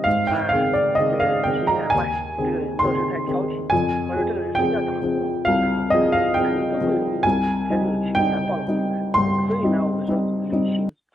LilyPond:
\new Staff \with { instrumentName = "Upright piano" } { \time 4/4 \key c \minor \tempo 4 = 67 << { f''16 g''16 f''16 d''16 ees''16 f''16 g''16 bes''16 aes''4 c'''4 | aes''4 g''4 f''8 ees''16 f''16 g''4 | aes''4 g''4 c'''4 r4 | } \\ { aes,8 <ees c' aes'>8 <ees c' aes'>8 <ees c' aes'>8 ees,8 <ees c' aes'>8 <ees c' aes'>8 <ees c' aes'>8 | f,8 <f c' aes'>8 <f c' aes'>8 <f c' aes'>8 c,8 <f c' aes'>8 <f c' aes'>8 <f c' aes'>8 | c,8 <g c' ees'>8 <g c' ees'>8 <g c' ees'>8 g,8 <g c' ees'>8 <g c' ees'>8 <g c' ees'>8 | } >> }